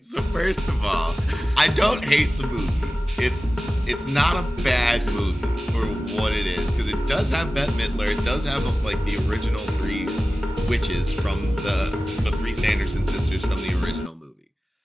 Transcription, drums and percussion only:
0.18 kick, cross-stick, high conga, shekere
0.33 muted conga, shekere
0.57 cross-stick, muted conga, low conga, shekere
0.68 kick, shekere
0.82 muted conga, shekere
0.93 cross-stick
1.07 shekere
1.18 kick, muted conga, high conga, shekere
1.32 cross-stick, shekere
1.43 muted conga, high conga
1.58 shekere
1.68 kick, cross-stick, muted conga, shekere
1.82 high conga, low conga, shekere
1.93 high conga
2.07 cross-stick, muted conga, shekere
2.18 kick, high conga, shekere
2.32 muted conga, shekere
2.43 cross-stick
2.58 muted conga, low conga, shekere
2.68 kick, shekere
2.83 cross-stick, muted conga, shekere
3.08 shekere
3.18 kick, cross-stick, muted conga, shekere
3.33 low conga, shekere
3.43 muted conga, high conga, low conga
3.58 cross-stick, low conga, shekere
3.68 kick, muted conga, high conga, shekere
3.83 shekere
3.93 cross-stick, high conga
4.07 muted conga, shekere
4.18 kick, high conga, shekere
4.33 cross-stick, muted conga, shekere
4.57 muted conga, low conga, shekere
4.68 kick, cross-stick, shekere
4.83 muted conga, shekere
5.08 cross-stick, shekere
5.17 kick, muted conga, high conga, shekere
5.32 shekere
5.43 cross-stick, muted conga, high conga
5.57 shekere
5.68 kick, muted conga, shekere
5.82 cross-stick, high conga, low conga, shekere
5.94 high conga
6.08 muted conga, shekere
6.18 kick, cross-stick, high conga, shekere
6.31 muted conga, shekere
6.57 cross-stick, muted conga, low conga, shekere
6.68 kick, shekere
6.82 muted conga, shekere
6.93 cross-stick
7.08 shekere
7.18 kick, muted conga, shekere
7.32 cross-stick, low conga, shekere
7.42 muted conga, high conga, low conga
7.57 low conga, shekere
7.67 kick, cross-stick, muted conga, high conga, shekere
7.82 shekere
7.93 high conga
8.06 cross-stick, muted conga, shekere
8.18 kick, cross-stick, high conga, shekere
8.32 muted conga, shekere
8.57 cross-stick, mid tom, muted conga, low conga, shekere
8.68 kick, shekere
8.83 muted conga, shekere
8.93 cross-stick, mid tom
9.08 shekere
9.18 kick, mid tom, muted conga, high conga, shekere
9.32 cross-stick, shekere
9.43 muted conga, high conga
9.57 shekere
9.68 kick, cross-stick, muted conga, shekere
9.82 high conga, low conga, shekere
9.93 high conga
10.07 cross-stick, muted conga, shekere
10.18 kick, high conga, shekere
10.32 muted conga, shekere
10.43 cross-stick
10.57 mid tom, muted conga, low conga, shekere
10.68 kick, shekere
10.82 cross-stick, muted conga, shekere
10.93 mid tom
11.07 shekere
11.17 kick, cross-stick, muted conga, shekere
11.32 low conga, shekere
11.43 muted conga, high conga, low conga
11.57 cross-stick, low conga, shekere
11.68 kick, muted conga, high conga, shekere
11.82 shekere
11.93 cross-stick, mid tom, high conga
12.07 muted conga, shekere
12.18 kick, high conga, shekere
12.33 cross-stick, muted conga, shekere
12.57 mid tom, muted conga, low conga, shekere
12.68 kick, cross-stick, shekere
12.82 muted conga, shekere
12.94 mid tom
13.07 cross-stick, shekere
13.18 kick, mid tom, muted conga, high conga, shekere
13.33 shekere
13.43 cross-stick, muted conga, high conga
13.57 shekere
13.68 kick, muted conga, shekere
13.83 cross-stick, high conga, low conga, shekere
13.94 high conga

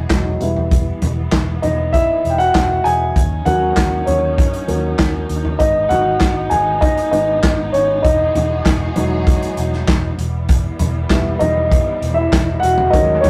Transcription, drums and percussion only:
0.10 kick, snare, clap, closed hi-hat
0.41 closed hi-hat
0.56 floor tom
0.71 kick, closed hi-hat
1.02 closed hi-hat, floor tom
1.32 kick, snare, clap, closed hi-hat
1.63 closed hi-hat, floor tom
1.94 kick, closed hi-hat
2.25 closed hi-hat
2.40 closed hi-hat
2.55 kick, snare, clap, closed hi-hat
2.86 closed hi-hat
3.16 kick, closed hi-hat
3.46 closed hi-hat, floor tom
3.77 kick, snare, clap, closed hi-hat
4.07 closed hi-hat, floor tom
4.38 kick, closed hi-hat
4.54 closed hi-hat
4.68 closed hi-hat
4.99 kick, snare, clap, closed hi-hat
5.29 closed hi-hat
5.45 floor tom
5.60 kick, closed hi-hat
5.90 closed hi-hat, floor tom
6.20 kick, snare, clap, closed hi-hat
6.51 closed hi-hat, floor tom
6.82 kick, closed hi-hat
6.97 closed hi-hat
7.13 closed hi-hat
7.43 kick, snare, clap, closed hi-hat
7.74 closed hi-hat
8.05 kick, closed hi-hat
8.35 closed hi-hat, floor tom
8.65 kick, snare, clap, closed hi-hat
8.96 closed hi-hat, floor tom
9.27 kick, closed hi-hat
9.42 closed hi-hat
9.57 closed hi-hat
9.73 snare
9.88 kick, snare, clap, closed hi-hat
10.19 closed hi-hat
10.49 kick, closed hi-hat
10.79 closed hi-hat, floor tom
11.10 kick, snare, clap, closed hi-hat
11.40 closed hi-hat, floor tom
11.72 kick, closed hi-hat
12.02 closed hi-hat
12.33 kick, snare, clap, closed hi-hat
12.63 closed hi-hat
12.78 floor tom
12.94 kick, closed hi-hat
13.24 closed hi-hat, floor tom

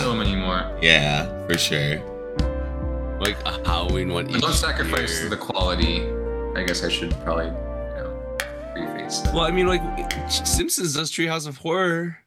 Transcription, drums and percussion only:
0.25 kick
1.54 finger snap
2.39 kick
3.25 finger snap
3.68 kick
3.89 kick
4.54 kick
4.97 finger snap
5.61 kick
5.82 kick
6.68 finger snap
7.11 kick
8.40 finger snap
9.25 kick, closed hi-hat
10.11 finger snap, closed hi-hat
10.53 kick, closed hi-hat

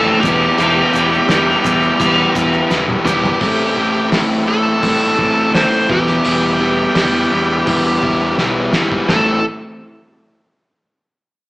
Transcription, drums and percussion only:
0.23 kick, crash, shaker
0.58 crash, shaker
0.93 crash, shaker
1.14 shaker
1.29 snare, crash, shaker
1.64 kick, crash, shaker
1.83 shaker
2.00 kick, crash, shaker
2.35 kick, crash, shaker
2.53 shaker
2.71 snare, shaker
2.88 high tom
3.06 mid tom, shaker
3.23 floor tom, shaker
3.41 kick, open hi-hat
4.12 snare, open hi-hat
4.83 kick, open hi-hat
5.19 kick
5.54 snare, open hi-hat
5.90 kick
6.07 snare
6.25 open hi-hat
6.95 snare, open hi-hat
7.67 kick, open hi-hat
8.03 kick
8.38 snare
8.73 snare
8.92 kick
9.09 snare, floor tom

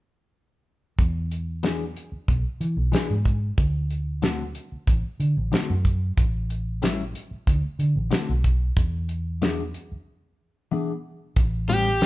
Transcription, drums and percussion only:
0.99 kick, closed hi-hat
1.32 closed hi-hat
1.63 snare, closed hi-hat
1.97 closed hi-hat
2.28 kick, closed hi-hat
2.61 closed hi-hat
2.93 snare, closed hi-hat
3.25 kick, closed hi-hat
3.58 kick, closed hi-hat
3.90 closed hi-hat
4.22 snare, closed hi-hat
4.55 closed hi-hat
4.87 kick, closed hi-hat
5.20 closed hi-hat
5.53 snare, closed hi-hat
5.85 kick, closed hi-hat
6.18 kick, closed hi-hat
6.50 closed hi-hat
6.82 snare, closed hi-hat
7.15 closed hi-hat
7.47 kick, closed hi-hat
7.80 closed hi-hat
8.11 snare, closed hi-hat
8.44 kick, closed hi-hat
8.77 kick, closed hi-hat
9.09 closed hi-hat
9.42 snare, closed hi-hat
9.74 closed hi-hat
11.36 kick, closed hi-hat
11.69 closed hi-hat
12.01 snare, closed hi-hat

